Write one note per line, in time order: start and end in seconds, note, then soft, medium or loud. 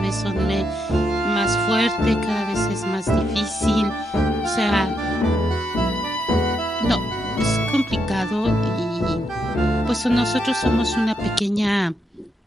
0.00 0.31 A1 medium
0.00 0.32 A1 medium
0.00 0.32 A2 medium
0.00 0.31 D3 medium
0.00 0.31 F3 medium
0.00 0.32 A3 medium
0.00 0.60 D4 medium
0.00 0.33 F4 medium
0.00 0.60 D5 medium
0.00 0.37 A5 medium
0.35 0.58 D2 medium
0.35 0.59 D2 medium
0.35 0.59 D3 medium
0.35 0.59 F3 medium
0.35 0.59 A3 medium
0.35 0.43 E4 medium
0.35 0.59 F4 medium
0.35 0.44 E5 medium
0.35 0.90 F5 medium
0.45 0.51 F5 medium
0.52 0.89 E4 medium
0.52 0.89 E5 medium
0.90 1.13 D2 medium
0.90 1.13 D3 medium
0.90 1.13 F3 medium
0.90 1.13 A3 medium
0.90 1.14 F4 medium
0.90 1.96 F4 medium
0.90 1.96 F5 loud
0.90 3.08 A5 medium
1.44 1.67 A1 medium
1.44 1.67 A2 medium
1.44 1.67 D3 soft
1.44 1.67 F3 soft
1.44 1.67 A3 soft
1.44 1.67 F4 medium
1.98 2.22 D2 medium
1.98 2.22 D3 medium
1.98 2.22 F3 medium
1.98 2.22 A3 medium
1.98 2.22 F4 medium
1.98 2.13 A4 medium
1.98 2.13 A5 medium
2.28 2.53 G4 medium
2.28 2.53 G5 medium
2.53 2.76 A1 medium
2.53 2.76 A2 medium
2.53 2.76 D3 medium
2.53 2.76 F3 soft
2.53 2.76 A3 soft
2.53 2.76 F4 medium
2.53 2.67 F4 medium
2.53 2.67 F5 loud
2.82 2.94 F4 medium
2.82 2.94 F5 loud
3.07 3.29 D2 medium
3.07 3.30 D2 loud
3.07 3.29 D3 medium
3.07 3.29 A3 medium
3.07 3.29 A#3 medium
3.07 3.20 E4 medium
3.07 3.29 G4 medium
3.07 3.21 E5 medium
3.07 5.22 G5 medium
3.35 3.47 D4 medium
3.35 3.47 D5 medium
3.60 3.83 D2 medium
3.60 3.83 D3 medium
3.60 3.83 A3 soft
3.60 3.83 A#3 soft
3.60 3.86 E4 medium
3.60 3.83 G4 medium
3.60 3.87 E5 medium
3.90 4.01 D4 medium
3.90 4.01 D5 medium
4.14 4.37 D2 medium
4.14 4.37 D3 medium
4.14 4.37 A3 medium
4.14 4.37 A#3 medium
4.14 4.37 G4 medium
4.14 4.28 G4 medium
4.14 4.28 G5 medium
4.44 4.68 F4 medium
4.44 4.70 F5 loud
4.68 4.91 D2 medium
4.68 4.91 D3 medium
4.68 4.91 A3 soft
4.68 4.91 A#3 soft
4.68 4.82 E4 medium
4.68 4.91 G4 medium
4.68 4.82 E5 loud
4.95 5.21 D2 medium
4.95 5.21 D4 medium
4.95 5.21 D5 loud
5.02 5.08 C#2 soft
5.08 5.15 D2 medium
5.15 5.21 D#2 medium
5.21 5.44 E2 medium
5.21 5.44 E2 loud
5.21 5.44 D3 medium
5.21 5.44 E3 medium
5.21 5.44 G#3 medium
5.21 5.44 B3 medium
5.21 5.35 D4 medium
5.21 5.44 E4 medium
5.21 5.35 D5 loud
5.21 7.38 B5 loud
5.50 5.75 F#4 medium
5.50 5.74 F#5 medium
5.75 5.98 B1 medium
5.75 5.97 B2 medium
5.75 5.97 D3 soft
5.75 5.98 G#3 soft
5.75 5.97 B3 soft
5.75 5.98 E4 medium
5.75 5.89 E4 medium
5.75 5.89 E5 medium
6.04 6.16 D4 medium
6.04 6.15 D5 medium
6.28 6.51 E2 medium
6.28 6.52 E2 medium
6.28 6.51 D3 medium
6.28 6.52 E3 medium
6.28 6.51 G#3 medium
6.28 6.52 B3 medium
6.28 6.52 E4 medium
6.28 6.55 F#4 medium
6.28 6.55 F#5 loud
6.58 6.82 E4 medium
6.58 6.82 E5 medium
6.83 7.05 B1 medium
6.83 7.06 B1 medium
6.83 7.06 B2 medium
6.83 7.06 D3 medium
6.83 7.05 G#3 soft
6.83 7.06 B3 soft
6.83 6.96 D4 medium
6.83 7.06 E4 soft
6.83 6.96 D5 medium
7.10 7.36 G1 medium
7.10 7.36 F#4 medium
7.10 7.36 F#5 medium
7.17 7.23 F#1 soft
7.24 7.30 G1 medium
7.31 7.37 G#1 medium
7.36 7.59 A1 medium
7.36 7.60 A1 loud
7.36 7.60 A2 medium
7.36 7.59 C#3 medium
7.36 7.59 E3 medium
7.36 7.60 A3 medium
7.36 7.60 E4 medium
7.36 7.63 E4 medium
7.36 7.66 E5 medium
7.36 7.93 C#6 loud
7.66 7.78 D4 medium
7.66 7.78 D5 medium
7.91 8.14 E1 medium
7.91 8.14 E2 soft
7.91 8.14 C#3 soft
7.91 8.14 E3 soft
7.91 8.14 A3 soft
7.91 8.05 C#4 medium
7.91 8.14 E4 soft
7.91 8.05 C#5 medium
7.91 9.28 A5 medium
8.20 8.32 D4 medium
8.20 8.32 D5 medium
8.45 8.68 A1 medium
8.45 8.68 A2 medium
8.45 8.68 C#3 medium
8.45 8.68 E3 medium
8.45 8.68 A3 medium
8.45 8.68 E4 medium
8.45 8.97 E4 medium
8.45 9.00 E5 medium
9.00 9.23 E1 medium
9.00 9.23 E2 medium
9.00 9.23 C#3 soft
9.00 9.23 E3 soft
9.00 9.23 A3 soft
9.00 9.23 E4 medium
9.00 9.14 E4 medium
9.00 9.14 E5 medium
9.27 9.53 C2 medium
9.27 9.54 G4 medium
9.27 9.53 G5 loud
9.35 9.41 B1 soft
9.42 9.48 C2 medium
9.49 9.55 C#2 medium
9.54 9.77 D2 medium
9.54 9.78 D2 medium
9.54 9.78 D3 medium
9.54 9.78 F3 medium
9.54 9.78 A3 medium
9.54 9.78 F4 medium
9.54 9.81 F4 medium
9.54 9.81 F5 medium
9.54 11.39 A5 loud
9.84 9.96 E4 medium
9.84 9.96 E5 medium
10.09 10.32 A1 medium
10.09 10.32 A2 medium
10.09 10.32 D3 soft
10.09 10.32 F3 soft
10.09 10.32 A3 soft
10.09 10.32 F4 soft
10.09 10.35 F4 medium
10.09 10.38 F5 medium
10.38 10.63 G4 medium
10.38 10.65 G5 medium
10.63 10.86 D2 medium
10.63 10.86 D3 medium
10.63 10.86 F3 medium
10.63 10.86 A3 medium
10.63 10.86 F4 medium
10.63 10.77 A4 medium
10.63 10.77 A5 medium
10.92 11.04 G4 medium
10.92 11.04 G5 medium
11.18 11.39 A1 medium
11.18 11.39 A2 medium
11.18 11.39 D3 medium
11.18 11.39 F3 soft
11.18 11.39 A3 soft
11.18 11.39 F4 medium
11.18 11.39 F5 medium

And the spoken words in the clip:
vez son me- más fuerte, cada vez es más difícil. O sea, no, es complicado y pues nosotros somos una pequeña,